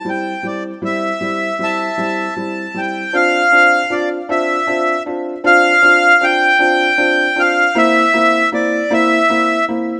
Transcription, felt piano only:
0.05 G3 C4 E4
0.43 G3 C4 E4
0.82 G3 C4 E4
1.21 G3 C4 E4
1.59 G3 C4 E4
1.98 G3 C4 E4
2.36 G3 C4 E4
2.74 G3 C4 E4
3.13 C4 D4 F4
3.52 C4 D4 F4
3.90 C4 D4 F4
4.29 C4 D4 F4
4.67 C4 D4 F4
5.06 C4 D4 F4
5.44 C4 D4 F4
5.82 C4 D4 F4
6.21 C4 D4 F4
6.59 C4 D4 F4
6.98 C4 D4 F4
7.36 C4 D4 F4
7.75 A#3 C4 E4
8.14 A#3 C4 E4
8.52 A#3 C4 E4
8.91 A#3 C4 E4
9.30 A#3 C4 E4
9.69 A#3 C4 E4

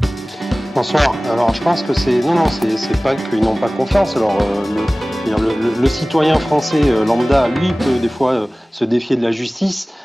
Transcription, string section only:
0.04 G3 E4 F#4 D5
1.98 G4
3.91 E2 B3 A4 C#5
5.86 E3 C4 F#4 D5
7.80 E3 G3 F#4 D5

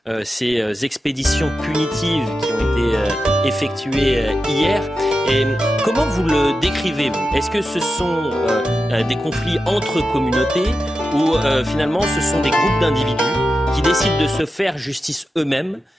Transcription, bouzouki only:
1.25 G4
1.75 A4
2.43 A#4
3.05 D5
3.10 C5
3.25 D5
3.92 G4
4.44 A4
5.11 A#4
5.28 C5
5.59 D5 E5
5.78 C5
5.95 A#4
6.29 A4
6.63 G4
7.14 A4
7.81 A#4
8.48 C5
8.65 D5
9.32 G4
9.82 A4
10.32 C5
10.50 D5
10.58 D5
10.65 D5
10.72 D5
10.80 D5
10.87 D5
10.95 D5
11.04 D5
11.11 D5
11.19 D5
11.26 D5
11.34 D5
11.42 D5
11.50 D5
12.02 G4
12.43 A#4
12.52 A4
13.19 A#4
13.84 C5
14.01 D5

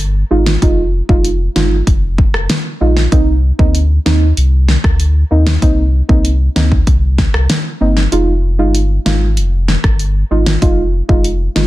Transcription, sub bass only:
Already playing: G1
0.31 G#1
0.62 F1
1.09 F1
1.56 G1
1.87 F1
2.34 F1
2.81 A#1
3.12 C2
3.59 D2
4.06 D#2
4.37 C2
4.84 D2
5.31 D#2
5.62 C2
6.09 C2
6.56 D2
6.87 C2
7.34 C2
7.81 G1
8.12 F1
8.59 G1
9.06 G#1
9.37 F1
9.84 G1
10.31 G#1
10.62 F1
11.09 F1
11.56 G1

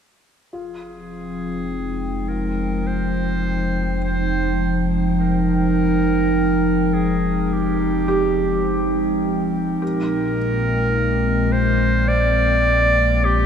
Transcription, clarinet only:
0.53 G#4
2.29 A#4
2.87 C5
4.04 C5
5.20 A#4
6.94 G#4
7.53 G4
9.82 A#4
11.53 C5
12.08 D5
13.25 G4

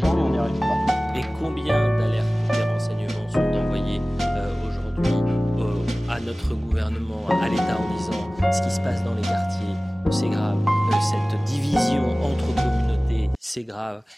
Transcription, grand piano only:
0.02 C#3 F#3 A3
0.06 E4
0.61 A5
0.88 F#5
1.44 F#4
1.69 D5
1.73 F#4
2.50 D5
3.34 F3 G#3 B3 D#4 D#5
3.40 G#4
4.20 F5
4.97 F3 G#3
5.04 C4 D4
7.28 F3 F#3 G#3 C#4 A#5
7.58 F#5
8.42 C#5 F5
9.27 F5
10.05 D#3 F#3 A#3 C4
10.67 C6
10.93 G#5
11.72 F#3 G#3 A#3 F#5
11.78 C5
12.57 F#5

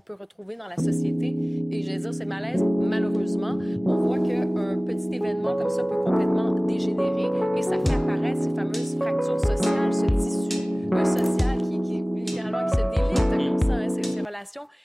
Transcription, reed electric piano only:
0.78 E3 B3 C#4
0.82 D#4 G#4
2.54 F#3 A3 C#4
2.58 E4 G#4
3.86 F#3 B3 D#4
3.91 E4 G#4
5.21 G#4
5.46 C#5
5.65 B4
5.91 G#4
6.07 F#3 B3 C#4
6.11 E4 A4
6.98 C#5
7.24 B4
7.42 A4
7.67 F#4
7.83 D#3 B3 C#4
7.88 E3 D#4 G#4
9.01 C#5
9.19 B4
9.45 G#4
9.60 F#3 A3 C#4
9.65 E4 G#4
10.92 F#3 B3 D#4
10.97 E4 G#4
12.53 E5
12.72 C#5
12.98 B4
13.12 F#3 B3 C#4
13.17 E4 A4

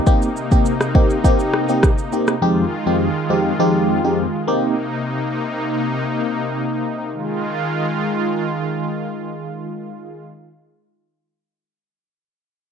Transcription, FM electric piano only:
0.06 A#3 C4 D#4 G4
0.51 A#3 C4 D#4 G4
0.95 A#3 C4 D#4 G4
1.24 A#3 C4 D#4 G4
1.69 A#3 C4 D#4 G4
2.12 A#3 C4 D#4 G4
2.42 F2 G#3 C4 D#4 G4
2.86 F2 G#3 C4 D#4 G4
3.30 F2 G#3 C4 D#4 G4
3.59 F2 G#3 C4 D#4 G4
4.04 F2 G#3 C4 D#4 G4
4.47 A#3 C4 D#4 G4

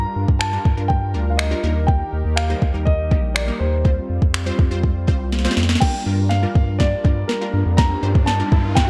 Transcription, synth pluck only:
Already playing: G3 D4 F4 A#4
0.53 G3 D4 F4 A#4
0.77 G3 D4 F4 A#4
1.14 G3 D4 F4 A#4
1.51 G3 D4 F4 A#4
1.63 G3 A#3 D#4 A#4
2.50 G3 A#3 D#4 C5
2.74 G3 A#3 D#4 A#4
3.11 G3 A#3 D#4 G4
3.48 G3 A#3 D#4 A#4
3.85 G3 C4 F4 C5
4.46 G3 C4 F4 C5
4.71 G3 C4 F4 C5
5.07 G3 C4 F4 C5
5.44 G3 C4 F4 C5
5.81 G3 D4 F4 A#4
6.06 G3 D4 F4 A#4
6.43 G3 D4 F4 A#4
6.80 G3 D4 F4 G4
7.04 G3 D4 F4 A#4
7.41 G3 D4 F4 A#4
7.78 G3 D4 F4 A#4
8.03 G3 D4 F4 C5
8.39 G3 D4 F4 A#4
8.76 G3 D4 F4 A#4

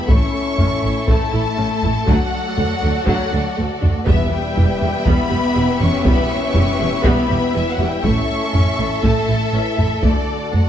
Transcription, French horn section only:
0.10 C#4
1.09 A3
2.08 F#3
3.09 F#3
4.07 E3
4.32 G3
5.07 B3
5.81 C#4
6.08 B3
6.32 C#4
7.06 B3
7.54 E3
7.70 F#3
7.88 G3
8.04 C#4
9.05 A3
9.54 E3
10.04 D3
10.53 F#3

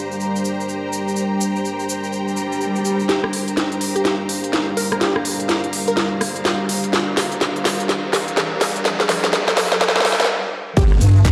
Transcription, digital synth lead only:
3.09 G4
3.96 G4
4.05 G4
4.77 A#4
4.92 A#4
5.01 G4
5.88 A#4
5.97 A#4
10.77 G4

